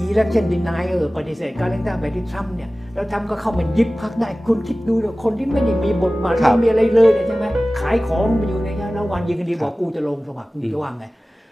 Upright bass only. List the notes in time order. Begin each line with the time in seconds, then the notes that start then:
Already playing: D#2
1.25 muted upright bass stroke
1.55 A#1
3.53 D2
5.51 C#2
7.49 C2
8.81 E2
9.15 G2